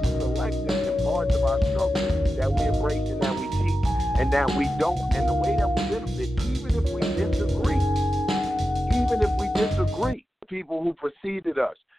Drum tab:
HH |xxxx-xoxxxxx-xxx|xxxx-xxxxxxx-xxx|xxxx-xoxxxxx-xxx|xxxx-xxxxxxx-xox|
SD |----o-----o-o---|----o-------o---|----o-------o---|----o-------o---|
BD |o-------o-o--oo-|o-------o-o-----|o--o----o-o---o-|o-------o-o-----|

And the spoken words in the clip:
selective in parts of our struggle that we embrace and that we teach and that we don't, and the way that we benefit, even if we disagree. Even if we disagree, people who preceded us